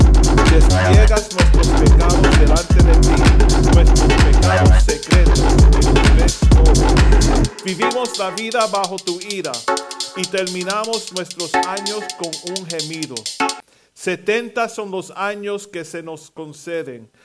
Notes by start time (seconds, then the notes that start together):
0.00 F#1, kick, closed hi-hat, shaker
0.14 closed hi-hat, shaker
0.24 open hi-hat, shaker
0.38 C#4 F#4 A4, cross-stick, closed hi-hat, shaker
0.47 F#1, kick, clap, closed hi-hat, shaker
0.61 closed hi-hat, shaker
0.70 F#2, open hi-hat, shaker
0.84 shaker
0.93 kick, closed hi-hat, shaker
1.07 closed hi-hat, shaker
1.17 cross-stick, open hi-hat, shaker
1.31 closed hi-hat, shaker
1.40 kick, clap, closed hi-hat, shaker
1.54 A1, closed hi-hat, shaker
1.63 F#1, open hi-hat, shaker
1.77 closed hi-hat, shaker
1.86 A1, kick, closed hi-hat, shaker
2.00 closed hi-hat, shaker
2.10 F#1, open hi-hat, shaker
2.24 C#4 F#4 A4, cross-stick, closed hi-hat, shaker
2.33 E1, kick, clap, closed hi-hat, shaker
2.47 closed hi-hat, shaker
2.56 open hi-hat, shaker
2.70 kick, closed hi-hat, shaker
2.79 F#1, kick, closed hi-hat, shaker
2.94 closed hi-hat, shaker
3.03 open hi-hat, shaker
3.17 F#1, closed hi-hat, shaker
3.26 F#1, kick, clap, closed hi-hat, shaker
3.40 cross-stick, closed hi-hat, shaker
3.49 open hi-hat, shaker
3.63 F#1, closed hi-hat, shaker
3.72 F#1, kick, closed hi-hat, shaker
3.87 closed hi-hat, shaker
3.96 open hi-hat, shaker
4.10 C#4 F#4 A4, cross-stick, closed hi-hat, shaker
4.19 F#1, kick, clap, closed hi-hat, shaker
4.33 closed hi-hat, shaker
4.42 F#2, open hi-hat, shaker
4.57 shaker
4.65 kick, closed hi-hat, shaker
4.80 closed hi-hat, shaker
4.89 cross-stick, open hi-hat, shaker
5.03 closed hi-hat, shaker
5.12 kick, clap, closed hi-hat, shaker
5.26 A1, closed hi-hat, shaker
5.35 F#1, open hi-hat, shaker
5.49 closed hi-hat, shaker
5.58 A1, kick, closed hi-hat, shaker
5.73 closed hi-hat, shaker
5.82 F#1, open hi-hat, shaker
5.96 C#4 F#4 A4, cross-stick, closed hi-hat, shaker
6.05 E1, kick, clap, closed hi-hat, shaker
6.19 closed hi-hat, shaker
6.28 open hi-hat, shaker
6.42 kick, closed hi-hat, shaker
6.51 F#1, kick, closed hi-hat, shaker
6.66 closed hi-hat, shaker
6.75 F#1, open hi-hat, shaker
6.89 closed hi-hat, shaker
6.98 F#1, kick, clap, closed hi-hat, shaker
7.12 cross-stick, closed hi-hat, shaker
7.21 E1, open hi-hat, shaker
7.35 closed hi-hat, shaker
7.45 closed hi-hat
7.59 closed hi-hat
7.68 open hi-hat
7.82 C#4 F#4 A4, closed hi-hat
7.91 closed hi-hat
8.05 closed hi-hat
8.14 open hi-hat
8.38 closed hi-hat
8.52 closed hi-hat
8.61 open hi-hat
8.75 closed hi-hat
8.84 closed hi-hat
8.98 closed hi-hat
9.07 open hi-hat
9.21 closed hi-hat
9.30 closed hi-hat
9.45 closed hi-hat
9.54 open hi-hat
9.68 C#4 F#4 A4, closed hi-hat
9.77 closed hi-hat
9.91 closed hi-hat
10.00 open hi-hat
10.24 closed hi-hat
10.38 closed hi-hat
10.47 open hi-hat
10.61 closed hi-hat
10.70 closed hi-hat
10.84 closed hi-hat
10.93 open hi-hat
11.07 closed hi-hat
11.16 closed hi-hat
11.31 closed hi-hat
11.40 open hi-hat
11.54 C#4 F#4 A4, closed hi-hat
11.63 closed hi-hat
11.77 closed hi-hat
11.86 open hi-hat
12.10 closed hi-hat
12.24 closed hi-hat
12.33 open hi-hat
12.47 closed hi-hat
12.56 closed hi-hat
12.70 closed hi-hat
12.79 open hi-hat
12.93 closed hi-hat
13.03 closed hi-hat
13.17 closed hi-hat
13.26 open hi-hat
13.40 C#4 F#4 A4, closed hi-hat
13.49 closed hi-hat